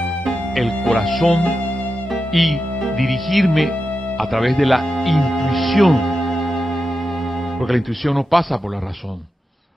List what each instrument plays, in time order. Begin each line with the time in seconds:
Already playing: violin G5
0.24 cello C2, viola C4, violin G#4 F5
0.85 viola C4, violin G#4
1.45 viola C4, violin G#4
2.10 cello C2, viola A#3, violin G4 E5
2.81 viola A#3, violin G4
3.58 viola A#3, violin G4
4.36 cello F2, viola C4, violin G#4 F5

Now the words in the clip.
el corazón y dirigirme a través de la intuición. Porque la intuición no pasa por la razón.